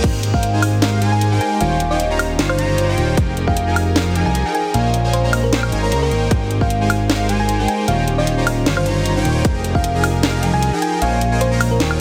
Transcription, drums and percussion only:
0.04 kick loud
0.04 closed hi-hat medium
0.04 crash medium
0.23 closed hi-hat medium
0.34 kick medium
0.43 closed hi-hat medium
0.62 open hi-hat loud
0.62 high woodblock medium
0.82 snare loud
0.82 closed hi-hat medium
1.02 closed hi-hat medium
1.21 closed hi-hat medium
1.41 closed hi-hat medium
1.61 closed hi-hat medium
1.80 closed hi-hat medium
2.00 closed hi-hat medium
2.19 open hi-hat medium
2.19 high woodblock medium
2.39 snare loud
2.39 closed hi-hat medium
2.49 high woodblock medium
2.59 closed hi-hat medium
2.78 closed hi-hat medium
2.98 closed hi-hat medium
3.17 kick loud
3.17 closed hi-hat medium
3.37 closed hi-hat medium
3.48 kick medium
3.57 closed hi-hat medium
3.76 open hi-hat medium
3.76 high woodblock medium
3.96 snare loud
3.96 closed hi-hat medium
4.15 closed hi-hat medium
4.35 closed hi-hat medium
4.55 closed hi-hat medium
4.74 closed hi-hat medium
4.94 closed hi-hat medium
5.13 closed hi-hat medium
5.33 open hi-hat medium
5.33 high woodblock medium
5.53 snare loud
5.53 closed hi-hat medium
5.63 high woodblock medium
5.72 closed hi-hat medium
5.92 closed hi-hat medium
6.11 closed hi-hat medium
6.31 kick loud
6.31 closed hi-hat medium
6.51 closed hi-hat medium
6.61 kick medium
6.70 closed hi-hat medium
6.90 open hi-hat loud
6.90 high woodblock medium
7.10 snare loud
7.10 closed hi-hat medium
7.29 closed hi-hat medium
7.49 closed hi-hat medium
7.68 closed hi-hat medium
7.88 closed hi-hat medium
8.08 closed hi-hat medium
8.27 closed hi-hat medium
8.47 open hi-hat loud
8.47 high woodblock medium
8.66 snare loud
8.66 closed hi-hat medium
8.77 high woodblock medium
8.86 closed hi-hat medium
9.06 closed hi-hat medium
9.25 closed hi-hat medium
9.45 kick loud
9.45 closed hi-hat medium
9.64 closed hi-hat medium
9.75 kick medium
9.84 closed hi-hat medium
10.04 open hi-hat loud
10.04 high woodblock medium
10.23 snare loud
10.23 closed hi-hat medium
10.43 closed hi-hat medium
10.62 closed hi-hat medium
10.82 closed hi-hat medium
11.02 closed hi-hat medium
11.21 closed hi-hat medium
11.41 closed hi-hat medium
11.61 open hi-hat loud
11.61 high woodblock medium
11.80 snare loud
11.80 closed hi-hat medium
11.91 high woodblock medium

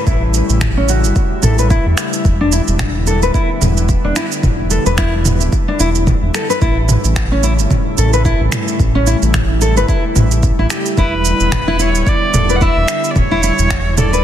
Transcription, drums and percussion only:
0.07 kick loud
0.07 shaker soft
0.34 shaker medium
0.50 shaker soft
0.61 finger snap medium
0.61 kick loud
0.61 mid tom medium
0.61 shaker soft
0.89 shaker medium
1.04 shaker soft
1.16 kick loud
1.16 shaker soft
1.43 mid tom medium
1.43 shaker medium
1.59 shaker soft
1.70 kick loud
1.70 shaker soft
1.98 finger snap medium
1.98 shaker medium
2.13 shaker soft
2.25 kick loud
2.25 shaker soft
2.52 shaker medium
2.68 shaker soft
2.79 finger snap medium
2.79 kick medium
2.79 mid tom medium
2.79 shaker soft
3.07 shaker medium
3.22 shaker soft
3.34 kick loud
3.34 shaker soft
3.62 mid tom medium
3.62 shaker medium
3.77 shaker soft
3.89 kick loud
3.89 shaker soft
4.16 finger snap medium
4.16 shaker medium
4.32 shaker soft
4.43 kick medium
4.43 mid tom medium
4.43 shaker soft
4.71 shaker medium
4.86 shaker soft
4.98 finger snap medium
4.98 kick medium
4.98 shaker soft
5.25 mid tom medium
5.25 shaker medium
5.41 shaker soft
5.53 kick medium
5.53 shaker soft
5.80 shaker medium
5.95 shaker soft
6.07 kick loud
6.07 mid tom medium
6.07 shaker soft
6.34 finger snap medium
6.34 shaker medium
6.50 shaker soft
6.62 kick medium
6.62 shaker soft
6.89 mid tom medium
6.89 shaker medium
7.05 shaker soft
7.16 finger snap medium
7.16 kick medium
7.16 shaker soft
7.43 shaker medium
7.59 shaker soft
7.71 kick medium
7.71 mid tom medium
7.71 shaker soft
7.98 shaker medium
8.13 shaker soft
8.25 kick medium
8.25 shaker soft
8.52 finger snap medium
8.52 mid tom medium
8.52 shaker medium
8.68 shaker soft
8.80 kick medium
8.80 shaker soft
9.07 shaker medium
9.22 shaker soft
9.34 finger snap medium
9.34 kick medium
9.34 mid tom medium
9.34 shaker soft
9.61 shaker medium
9.77 shaker soft
9.89 kick medium
9.89 shaker soft
10.16 mid tom medium
10.16 shaker medium
10.31 shaker soft
10.43 kick loud
10.43 shaker soft
10.70 finger snap medium
10.70 shaker medium
10.86 shaker soft
10.98 kick loud
10.98 shaker soft
11.25 shaker medium
11.40 shaker soft
11.52 finger snap medium
11.52 kick medium
11.52 mid tom medium
11.52 shaker soft
11.80 shaker medium
11.95 shaker soft
12.07 kick loud
12.07 shaker soft
12.34 mid tom medium
12.34 shaker medium
12.50 shaker soft
12.61 kick medium
12.61 shaker soft
12.88 finger snap medium
12.88 shaker medium
13.04 shaker soft
13.16 kick loud
13.16 mid tom medium
13.16 shaker soft
13.43 shaker medium
13.59 shaker soft
13.70 finger snap medium
13.70 kick loud
13.70 shaker soft
13.98 mid tom medium
13.98 shaker medium
14.13 shaker soft

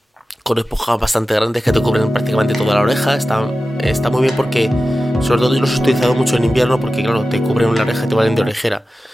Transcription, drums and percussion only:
1.67 kick loud
2.55 finger snap loud
3.84 kick medium
4.29 finger snap loud
4.71 kick medium
5.15 kick loud
6.03 finger snap loud
6.45 kick medium
7.76 finger snap medium

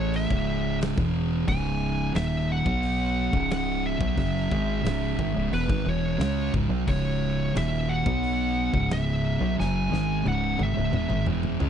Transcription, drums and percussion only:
0.13 open hi-hat medium
0.30 kick loud
0.81 snare loud
0.81 open hi-hat medium
0.98 kick loud
1.48 kick loud
1.48 open hi-hat medium
2.15 snare loud
2.15 open hi-hat medium
2.66 kick loud
2.83 open hi-hat medium
3.33 kick loud
3.50 snare loud
3.50 open hi-hat medium
4.01 kick loud
4.17 kick loud
4.17 open hi-hat medium
4.51 kick loud
4.85 snare loud
4.85 open hi-hat medium
5.19 kick loud
5.53 open hi-hat medium
5.70 kick loud
6.20 snare loud
6.20 open hi-hat medium
6.54 kick loud
6.88 kick loud
6.88 open hi-hat medium
7.55 snare loud
7.55 open hi-hat medium
8.06 kick loud
8.23 open hi-hat medium
8.74 kick loud
8.90 snare loud
8.90 open hi-hat medium
9.60 snare medium
9.93 snare medium
10.26 high tom medium
10.59 high tom medium
10.93 mid tom medium
11.10 mid tom medium
11.26 mid tom medium
11.43 mid tom medium
11.60 mid tom loud

